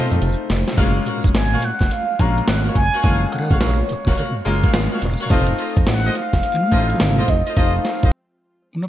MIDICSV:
0, 0, Header, 1, 6, 480
1, 0, Start_track
1, 0, Tempo, 566038
1, 659, Time_signature, 4, 2, 24, 8
1, 6882, End_track
2, 0, Start_track
2, 0, Title_t, "Soft synth lead"
2, 0, Program_c, 0, 80
2, 1151, Note_on_c, 0, 80, 109
2, 1391, Note_on_c, 0, 78, 94
2, 1404, Note_off_c, 0, 80, 0
2, 1623, Note_on_c, 0, 77, 110
2, 1635, Note_off_c, 0, 78, 0
2, 1861, Note_on_c, 0, 82, 110
2, 1874, Note_off_c, 0, 77, 0
2, 2094, Note_off_c, 0, 82, 0
2, 2099, Note_on_c, 0, 78, 101
2, 2207, Note_off_c, 0, 78, 0
2, 2342, Note_on_c, 0, 80, 108
2, 2787, Note_off_c, 0, 80, 0
2, 2817, Note_on_c, 0, 78, 89
2, 3059, Note_on_c, 0, 73, 89
2, 3072, Note_off_c, 0, 78, 0
2, 3779, Note_off_c, 0, 73, 0
2, 4993, Note_on_c, 0, 78, 120
2, 5209, Note_off_c, 0, 78, 0
2, 5229, Note_on_c, 0, 77, 118
2, 6179, Note_on_c, 0, 75, 94
2, 6192, Note_off_c, 0, 77, 0
2, 6416, Note_on_c, 0, 77, 116
2, 6429, Note_off_c, 0, 75, 0
2, 6882, Note_off_c, 0, 77, 0
2, 6882, End_track
3, 0, Start_track
3, 0, Title_t, "Horn section"
3, 0, Program_c, 1, 61
3, 0, Note_on_c, 1, 75, 82
3, 85, Note_off_c, 1, 75, 0
3, 655, Note_on_c, 1, 66, 91
3, 656, Note_on_c, 1, 70, 79
3, 659, Note_on_c, 1, 73, 92
3, 660, Note_on_c, 1, 77, 106
3, 802, Note_off_c, 1, 66, 0
3, 803, Note_off_c, 1, 70, 0
3, 804, Note_off_c, 1, 73, 0
3, 805, Note_off_c, 1, 77, 0
3, 898, Note_on_c, 1, 66, 72
3, 900, Note_on_c, 1, 70, 65
3, 903, Note_on_c, 1, 73, 68
3, 904, Note_on_c, 1, 77, 79
3, 1044, Note_off_c, 1, 66, 0
3, 1045, Note_off_c, 1, 70, 0
3, 1046, Note_off_c, 1, 73, 0
3, 1047, Note_off_c, 1, 77, 0
3, 1292, Note_on_c, 1, 66, 71
3, 1294, Note_on_c, 1, 70, 71
3, 1298, Note_on_c, 1, 73, 71
3, 1298, Note_on_c, 1, 77, 79
3, 1373, Note_off_c, 1, 66, 0
3, 1374, Note_off_c, 1, 70, 0
3, 1376, Note_off_c, 1, 73, 0
3, 1376, Note_off_c, 1, 77, 0
3, 1856, Note_on_c, 1, 66, 78
3, 1856, Note_on_c, 1, 70, 68
3, 1857, Note_on_c, 1, 73, 69
3, 1859, Note_on_c, 1, 77, 84
3, 2002, Note_off_c, 1, 66, 0
3, 2003, Note_off_c, 1, 70, 0
3, 2003, Note_off_c, 1, 73, 0
3, 2004, Note_off_c, 1, 77, 0
3, 2250, Note_on_c, 1, 66, 67
3, 2253, Note_on_c, 1, 70, 66
3, 2255, Note_on_c, 1, 73, 71
3, 2256, Note_on_c, 1, 77, 77
3, 2332, Note_off_c, 1, 66, 0
3, 2334, Note_off_c, 1, 70, 0
3, 2335, Note_off_c, 1, 73, 0
3, 2335, Note_off_c, 1, 77, 0
3, 2492, Note_on_c, 1, 66, 78
3, 2494, Note_on_c, 1, 70, 76
3, 2495, Note_on_c, 1, 73, 70
3, 2497, Note_on_c, 1, 77, 81
3, 2564, Note_off_c, 1, 66, 0
3, 2566, Note_off_c, 1, 70, 0
3, 2566, Note_off_c, 1, 73, 0
3, 2568, Note_off_c, 1, 77, 0
3, 2575, Note_on_c, 1, 66, 90
3, 2576, Note_on_c, 1, 70, 86
3, 2576, Note_on_c, 1, 73, 93
3, 2579, Note_on_c, 1, 77, 101
3, 2722, Note_off_c, 1, 66, 0
3, 2723, Note_off_c, 1, 70, 0
3, 2723, Note_off_c, 1, 73, 0
3, 2724, Note_off_c, 1, 77, 0
3, 2967, Note_on_c, 1, 66, 74
3, 2969, Note_on_c, 1, 70, 69
3, 2972, Note_on_c, 1, 73, 73
3, 2973, Note_on_c, 1, 77, 85
3, 3048, Note_off_c, 1, 70, 0
3, 3049, Note_off_c, 1, 66, 0
3, 3051, Note_off_c, 1, 73, 0
3, 3052, Note_off_c, 1, 77, 0
3, 3058, Note_on_c, 1, 70, 69
3, 3059, Note_on_c, 1, 66, 74
3, 3061, Note_on_c, 1, 73, 67
3, 3062, Note_on_c, 1, 77, 82
3, 3204, Note_off_c, 1, 66, 0
3, 3204, Note_off_c, 1, 70, 0
3, 3205, Note_off_c, 1, 73, 0
3, 3206, Note_off_c, 1, 77, 0
3, 3450, Note_on_c, 1, 66, 71
3, 3452, Note_on_c, 1, 70, 71
3, 3454, Note_on_c, 1, 73, 69
3, 3456, Note_on_c, 1, 77, 82
3, 3521, Note_off_c, 1, 66, 0
3, 3521, Note_off_c, 1, 70, 0
3, 3523, Note_off_c, 1, 73, 0
3, 3524, Note_off_c, 1, 77, 0
3, 3532, Note_on_c, 1, 66, 69
3, 3532, Note_on_c, 1, 70, 66
3, 3533, Note_on_c, 1, 73, 70
3, 3535, Note_on_c, 1, 77, 81
3, 3681, Note_off_c, 1, 66, 0
3, 3681, Note_off_c, 1, 70, 0
3, 3681, Note_off_c, 1, 73, 0
3, 3682, Note_off_c, 1, 77, 0
3, 3930, Note_on_c, 1, 66, 74
3, 3932, Note_on_c, 1, 70, 70
3, 3934, Note_on_c, 1, 73, 71
3, 3936, Note_on_c, 1, 77, 78
3, 4012, Note_off_c, 1, 66, 0
3, 4013, Note_off_c, 1, 70, 0
3, 4014, Note_off_c, 1, 73, 0
3, 4015, Note_off_c, 1, 77, 0
3, 4166, Note_on_c, 1, 66, 73
3, 4168, Note_on_c, 1, 70, 66
3, 4169, Note_on_c, 1, 73, 71
3, 4173, Note_on_c, 1, 77, 80
3, 4250, Note_off_c, 1, 66, 0
3, 4251, Note_off_c, 1, 70, 0
3, 4252, Note_off_c, 1, 73, 0
3, 4253, Note_off_c, 1, 77, 0
3, 4409, Note_on_c, 1, 66, 76
3, 4412, Note_on_c, 1, 70, 69
3, 4413, Note_on_c, 1, 73, 74
3, 4415, Note_on_c, 1, 77, 83
3, 4492, Note_off_c, 1, 66, 0
3, 4493, Note_off_c, 1, 70, 0
3, 4494, Note_off_c, 1, 73, 0
3, 4494, Note_off_c, 1, 77, 0
3, 4497, Note_on_c, 1, 65, 95
3, 4498, Note_on_c, 1, 69, 89
3, 4501, Note_on_c, 1, 72, 91
3, 4501, Note_on_c, 1, 75, 98
3, 4643, Note_off_c, 1, 65, 0
3, 4644, Note_off_c, 1, 69, 0
3, 4645, Note_off_c, 1, 72, 0
3, 4645, Note_off_c, 1, 75, 0
3, 4736, Note_on_c, 1, 65, 78
3, 4740, Note_on_c, 1, 69, 67
3, 4740, Note_on_c, 1, 72, 66
3, 4743, Note_on_c, 1, 75, 84
3, 4883, Note_off_c, 1, 65, 0
3, 4885, Note_off_c, 1, 69, 0
3, 4885, Note_off_c, 1, 72, 0
3, 4886, Note_off_c, 1, 75, 0
3, 5129, Note_on_c, 1, 65, 77
3, 5130, Note_on_c, 1, 69, 67
3, 5132, Note_on_c, 1, 72, 70
3, 5134, Note_on_c, 1, 75, 88
3, 5212, Note_off_c, 1, 65, 0
3, 5212, Note_off_c, 1, 69, 0
3, 5213, Note_off_c, 1, 72, 0
3, 5214, Note_off_c, 1, 75, 0
3, 5693, Note_on_c, 1, 65, 84
3, 5694, Note_on_c, 1, 69, 71
3, 5696, Note_on_c, 1, 72, 72
3, 5698, Note_on_c, 1, 75, 80
3, 5841, Note_off_c, 1, 65, 0
3, 5842, Note_off_c, 1, 69, 0
3, 5843, Note_off_c, 1, 72, 0
3, 5844, Note_off_c, 1, 75, 0
3, 6087, Note_on_c, 1, 65, 76
3, 6090, Note_on_c, 1, 69, 69
3, 6091, Note_on_c, 1, 72, 67
3, 6092, Note_on_c, 1, 75, 79
3, 6170, Note_off_c, 1, 65, 0
3, 6172, Note_off_c, 1, 69, 0
3, 6173, Note_off_c, 1, 72, 0
3, 6173, Note_off_c, 1, 75, 0
3, 6328, Note_on_c, 1, 65, 78
3, 6331, Note_on_c, 1, 69, 77
3, 6333, Note_on_c, 1, 72, 70
3, 6333, Note_on_c, 1, 75, 89
3, 6404, Note_off_c, 1, 65, 0
3, 6405, Note_off_c, 1, 69, 0
3, 6408, Note_off_c, 1, 72, 0
3, 6409, Note_off_c, 1, 75, 0
3, 6415, Note_on_c, 1, 65, 92
3, 6415, Note_on_c, 1, 69, 88
3, 6418, Note_on_c, 1, 72, 90
3, 6420, Note_on_c, 1, 75, 113
3, 6562, Note_off_c, 1, 65, 0
3, 6562, Note_off_c, 1, 69, 0
3, 6564, Note_off_c, 1, 72, 0
3, 6565, Note_off_c, 1, 75, 0
3, 6806, Note_on_c, 1, 65, 78
3, 6807, Note_on_c, 1, 69, 74
3, 6810, Note_on_c, 1, 72, 73
3, 6810, Note_on_c, 1, 75, 85
3, 6882, Note_off_c, 1, 65, 0
3, 6882, Note_off_c, 1, 69, 0
3, 6882, Note_off_c, 1, 72, 0
3, 6882, Note_off_c, 1, 75, 0
3, 6882, End_track
4, 0, Start_track
4, 0, Title_t, "Grand piano"
4, 0, Program_c, 2, 0
4, 0, Control_c, 2, 64, 127
4, 0, Note_on_c, 2, 57, 86
4, 0, Note_on_c, 2, 60, 77
4, 0, Note_on_c, 2, 63, 74
4, 0, Note_on_c, 2, 64, 69
4, 0, Note_on_c, 2, 65, 93
4, 535, Note_off_c, 2, 57, 0
4, 537, Note_off_c, 2, 60, 0
4, 538, Note_off_c, 2, 63, 0
4, 540, Note_off_c, 2, 65, 0
4, 659, Note_on_c, 2, 56, 91
4, 663, Note_on_c, 2, 58, 81
4, 665, Note_on_c, 2, 61, 80
4, 669, Note_on_c, 2, 65, 100
4, 671, Control_c, 2, 64, 0
4, 679, Note_off_c, 2, 64, 0
4, 823, Control_c, 2, 64, 127
4, 1430, Note_off_c, 2, 56, 0
4, 1432, Note_off_c, 2, 58, 0
4, 1433, Note_off_c, 2, 61, 0
4, 1435, Note_off_c, 2, 65, 0
4, 1857, Note_on_c, 2, 56, 74
4, 1860, Note_on_c, 2, 58, 67
4, 1865, Note_on_c, 2, 61, 73
4, 1866, Note_on_c, 2, 65, 84
4, 2453, Note_off_c, 2, 56, 0
4, 2455, Note_off_c, 2, 58, 0
4, 2457, Note_off_c, 2, 61, 0
4, 2458, Note_off_c, 2, 65, 0
4, 2575, Note_on_c, 2, 56, 76
4, 2577, Note_on_c, 2, 57, 52
4, 2580, Note_on_c, 2, 61, 67
4, 2584, Note_on_c, 2, 65, 83
4, 2632, Note_on_c, 2, 58, 67
4, 2649, Note_off_c, 2, 57, 0
4, 3348, Note_off_c, 2, 56, 0
4, 3350, Note_off_c, 2, 61, 0
4, 3352, Note_off_c, 2, 65, 0
4, 3376, Note_off_c, 2, 58, 0
4, 3773, Note_on_c, 2, 56, 95
4, 3775, Note_on_c, 2, 58, 85
4, 3778, Note_on_c, 2, 82, 73
4, 3779, Note_on_c, 2, 61, 83
4, 3784, Note_on_c, 2, 65, 103
4, 4001, Note_off_c, 2, 82, 0
4, 4021, Note_on_c, 2, 77, 78
4, 4371, Note_off_c, 2, 56, 0
4, 4372, Note_off_c, 2, 58, 0
4, 4374, Note_off_c, 2, 61, 0
4, 4377, Note_off_c, 2, 65, 0
4, 4466, Note_off_c, 2, 77, 0
4, 4492, Note_on_c, 2, 57, 86
4, 4497, Note_on_c, 2, 60, 89
4, 4499, Note_on_c, 2, 63, 83
4, 4504, Note_on_c, 2, 65, 102
4, 4509, Control_c, 2, 64, 0
4, 4677, Control_c, 2, 64, 127
4, 5266, Note_off_c, 2, 57, 0
4, 5269, Note_off_c, 2, 60, 0
4, 5270, Note_off_c, 2, 63, 0
4, 5272, Note_off_c, 2, 65, 0
4, 5693, Note_on_c, 2, 57, 81
4, 5698, Note_on_c, 2, 60, 71
4, 5699, Note_on_c, 2, 63, 71
4, 5704, Note_on_c, 2, 64, 65
4, 5758, Note_on_c, 2, 65, 84
4, 5773, Note_off_c, 2, 64, 0
4, 6291, Note_off_c, 2, 57, 0
4, 6294, Note_off_c, 2, 60, 0
4, 6294, Note_off_c, 2, 63, 0
4, 6324, Note_off_c, 2, 65, 0
4, 6418, Note_on_c, 2, 57, 75
4, 6424, Note_on_c, 2, 60, 67
4, 6427, Note_on_c, 2, 63, 73
4, 6431, Note_on_c, 2, 65, 80
4, 6882, Note_off_c, 2, 57, 0
4, 6882, Note_off_c, 2, 60, 0
4, 6882, Note_off_c, 2, 63, 0
4, 6882, Note_off_c, 2, 65, 0
4, 6882, End_track
5, 0, Start_track
5, 0, Title_t, "Analog synth bass"
5, 0, Program_c, 3, 38
5, 95, Note_on_c, 3, 41, 92
5, 162, Note_off_c, 3, 41, 0
5, 181, Note_on_c, 3, 29, 90
5, 302, Note_off_c, 3, 29, 0
5, 425, Note_on_c, 3, 29, 89
5, 544, Note_off_c, 3, 29, 0
5, 660, Note_on_c, 3, 30, 110
5, 848, Note_off_c, 3, 30, 0
5, 1055, Note_on_c, 3, 29, 83
5, 1121, Note_off_c, 3, 29, 0
5, 1140, Note_on_c, 3, 32, 91
5, 1328, Note_off_c, 3, 32, 0
5, 1533, Note_on_c, 3, 30, 92
5, 1600, Note_off_c, 3, 30, 0
5, 1862, Note_on_c, 3, 34, 97
5, 2049, Note_off_c, 3, 34, 0
5, 2102, Note_on_c, 3, 32, 86
5, 2289, Note_off_c, 3, 32, 0
5, 2336, Note_on_c, 3, 30, 89
5, 2458, Note_off_c, 3, 30, 0
5, 2578, Note_on_c, 3, 30, 106
5, 2767, Note_off_c, 3, 30, 0
5, 2974, Note_on_c, 3, 32, 98
5, 3041, Note_off_c, 3, 32, 0
5, 3059, Note_on_c, 3, 34, 102
5, 3247, Note_off_c, 3, 34, 0
5, 3452, Note_on_c, 3, 29, 97
5, 3520, Note_off_c, 3, 29, 0
5, 3779, Note_on_c, 3, 30, 95
5, 3968, Note_off_c, 3, 30, 0
5, 4021, Note_on_c, 3, 32, 97
5, 4141, Note_off_c, 3, 32, 0
5, 4260, Note_on_c, 3, 28, 72
5, 4381, Note_off_c, 3, 28, 0
5, 4497, Note_on_c, 3, 29, 113
5, 4686, Note_off_c, 3, 29, 0
5, 4892, Note_on_c, 3, 29, 84
5, 4960, Note_off_c, 3, 29, 0
5, 4981, Note_on_c, 3, 33, 107
5, 5169, Note_off_c, 3, 33, 0
5, 5371, Note_on_c, 3, 29, 90
5, 5439, Note_off_c, 3, 29, 0
5, 5699, Note_on_c, 3, 33, 78
5, 5887, Note_off_c, 3, 33, 0
5, 5941, Note_on_c, 3, 32, 93
5, 6129, Note_off_c, 3, 32, 0
5, 6175, Note_on_c, 3, 29, 89
5, 6298, Note_off_c, 3, 29, 0
5, 6419, Note_on_c, 3, 29, 110
5, 6608, Note_off_c, 3, 29, 0
5, 6814, Note_on_c, 3, 32, 93
5, 6881, Note_off_c, 3, 32, 0
5, 6882, End_track
6, 0, Start_track
6, 0, Title_t, "Drums"
6, 97, Note_on_c, 9, 42, 49
6, 182, Note_off_c, 9, 42, 0
6, 184, Note_on_c, 9, 42, 87
6, 268, Note_off_c, 9, 42, 0
6, 422, Note_on_c, 9, 38, 87
6, 422, Note_on_c, 9, 42, 71
6, 507, Note_off_c, 9, 38, 0
6, 507, Note_off_c, 9, 42, 0
6, 573, Note_on_c, 9, 42, 59
6, 574, Note_on_c, 9, 38, 80
6, 658, Note_off_c, 9, 42, 0
6, 659, Note_off_c, 9, 38, 0
6, 659, Note_on_c, 9, 36, 109
6, 660, Note_on_c, 9, 42, 66
6, 743, Note_off_c, 9, 36, 0
6, 744, Note_off_c, 9, 42, 0
6, 901, Note_on_c, 9, 42, 69
6, 986, Note_off_c, 9, 42, 0
6, 1054, Note_on_c, 9, 36, 94
6, 1054, Note_on_c, 9, 42, 48
6, 1139, Note_off_c, 9, 36, 0
6, 1139, Note_off_c, 9, 42, 0
6, 1142, Note_on_c, 9, 38, 99
6, 1142, Note_on_c, 9, 42, 61
6, 1226, Note_off_c, 9, 38, 0
6, 1227, Note_off_c, 9, 42, 0
6, 1378, Note_on_c, 9, 42, 62
6, 1463, Note_off_c, 9, 42, 0
6, 1532, Note_on_c, 9, 36, 82
6, 1537, Note_on_c, 9, 38, 65
6, 1538, Note_on_c, 9, 42, 53
6, 1617, Note_off_c, 9, 36, 0
6, 1621, Note_off_c, 9, 42, 0
6, 1621, Note_on_c, 9, 42, 84
6, 1622, Note_off_c, 9, 38, 0
6, 1705, Note_off_c, 9, 42, 0
6, 1860, Note_on_c, 9, 42, 71
6, 1861, Note_on_c, 9, 36, 87
6, 1945, Note_off_c, 9, 42, 0
6, 1946, Note_off_c, 9, 36, 0
6, 2016, Note_on_c, 9, 42, 50
6, 2099, Note_on_c, 9, 38, 126
6, 2100, Note_off_c, 9, 42, 0
6, 2101, Note_on_c, 9, 42, 91
6, 2184, Note_off_c, 9, 38, 0
6, 2186, Note_off_c, 9, 42, 0
6, 2335, Note_on_c, 9, 36, 87
6, 2338, Note_on_c, 9, 42, 73
6, 2420, Note_off_c, 9, 36, 0
6, 2422, Note_off_c, 9, 42, 0
6, 2491, Note_on_c, 9, 42, 55
6, 2574, Note_off_c, 9, 42, 0
6, 2574, Note_on_c, 9, 42, 71
6, 2577, Note_on_c, 9, 36, 106
6, 2659, Note_off_c, 9, 42, 0
6, 2662, Note_off_c, 9, 36, 0
6, 2817, Note_on_c, 9, 42, 67
6, 2901, Note_off_c, 9, 42, 0
6, 2973, Note_on_c, 9, 42, 49
6, 2974, Note_on_c, 9, 36, 100
6, 3058, Note_off_c, 9, 36, 0
6, 3058, Note_off_c, 9, 42, 0
6, 3058, Note_on_c, 9, 38, 97
6, 3059, Note_on_c, 9, 42, 66
6, 3143, Note_off_c, 9, 38, 0
6, 3143, Note_off_c, 9, 42, 0
6, 3298, Note_on_c, 9, 42, 66
6, 3383, Note_off_c, 9, 42, 0
6, 3452, Note_on_c, 9, 36, 76
6, 3456, Note_on_c, 9, 38, 63
6, 3457, Note_on_c, 9, 42, 47
6, 3537, Note_off_c, 9, 36, 0
6, 3540, Note_off_c, 9, 42, 0
6, 3540, Note_on_c, 9, 42, 81
6, 3541, Note_off_c, 9, 38, 0
6, 3625, Note_off_c, 9, 42, 0
6, 3778, Note_on_c, 9, 42, 72
6, 3863, Note_off_c, 9, 42, 0
6, 3930, Note_on_c, 9, 42, 51
6, 3932, Note_on_c, 9, 36, 93
6, 4015, Note_off_c, 9, 42, 0
6, 4016, Note_on_c, 9, 38, 119
6, 4017, Note_off_c, 9, 36, 0
6, 4019, Note_on_c, 9, 42, 95
6, 4101, Note_off_c, 9, 38, 0
6, 4103, Note_off_c, 9, 42, 0
6, 4255, Note_on_c, 9, 42, 77
6, 4340, Note_off_c, 9, 42, 0
6, 4411, Note_on_c, 9, 42, 57
6, 4495, Note_off_c, 9, 42, 0
6, 4496, Note_on_c, 9, 36, 102
6, 4496, Note_on_c, 9, 42, 67
6, 4581, Note_off_c, 9, 36, 0
6, 4581, Note_off_c, 9, 42, 0
6, 4735, Note_on_c, 9, 42, 79
6, 4820, Note_off_c, 9, 42, 0
6, 4889, Note_on_c, 9, 42, 52
6, 4891, Note_on_c, 9, 36, 98
6, 4974, Note_off_c, 9, 42, 0
6, 4975, Note_on_c, 9, 38, 101
6, 4975, Note_on_c, 9, 42, 63
6, 4976, Note_off_c, 9, 36, 0
6, 5059, Note_off_c, 9, 38, 0
6, 5060, Note_off_c, 9, 42, 0
6, 5214, Note_on_c, 9, 42, 61
6, 5299, Note_off_c, 9, 42, 0
6, 5370, Note_on_c, 9, 36, 84
6, 5372, Note_on_c, 9, 38, 65
6, 5373, Note_on_c, 9, 42, 50
6, 5454, Note_off_c, 9, 42, 0
6, 5454, Note_on_c, 9, 42, 81
6, 5455, Note_off_c, 9, 36, 0
6, 5457, Note_off_c, 9, 38, 0
6, 5539, Note_off_c, 9, 42, 0
6, 5695, Note_on_c, 9, 42, 71
6, 5698, Note_on_c, 9, 36, 87
6, 5780, Note_off_c, 9, 42, 0
6, 5783, Note_off_c, 9, 36, 0
6, 5849, Note_on_c, 9, 42, 49
6, 5934, Note_off_c, 9, 42, 0
6, 5935, Note_on_c, 9, 38, 127
6, 5937, Note_on_c, 9, 42, 95
6, 6020, Note_off_c, 9, 38, 0
6, 6022, Note_off_c, 9, 42, 0
6, 6175, Note_on_c, 9, 36, 86
6, 6175, Note_on_c, 9, 42, 75
6, 6259, Note_off_c, 9, 36, 0
6, 6260, Note_off_c, 9, 42, 0
6, 6331, Note_on_c, 9, 42, 57
6, 6415, Note_off_c, 9, 42, 0
6, 6416, Note_on_c, 9, 42, 69
6, 6417, Note_on_c, 9, 36, 107
6, 6501, Note_off_c, 9, 42, 0
6, 6502, Note_off_c, 9, 36, 0
6, 6655, Note_on_c, 9, 38, 63
6, 6655, Note_on_c, 9, 42, 75
6, 6739, Note_off_c, 9, 42, 0
6, 6740, Note_off_c, 9, 38, 0
6, 6808, Note_on_c, 9, 42, 47
6, 6812, Note_on_c, 9, 36, 99
6, 6882, Note_off_c, 9, 36, 0
6, 6882, Note_off_c, 9, 42, 0
6, 6882, End_track
0, 0, End_of_file